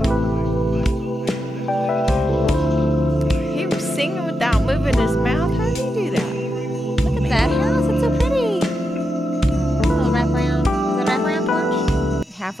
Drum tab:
HH |x-xx-x|x-xx-x|x-xx-x|x-xx-x|
SD |---o--|---o--|---o--|---o--|
BD |o-o--o|o-o--o|o----o|o-o--o|

HH |x-xx-x|
SD |---o--|
BD |o-o--o|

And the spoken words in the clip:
a wooden leg. Finest old hen that ever laid an egg. He was singing without moving his mouth. How did he do that? Look at that house. It's so pretty. Oh, Little wraparound. Is that a wraparound porch? half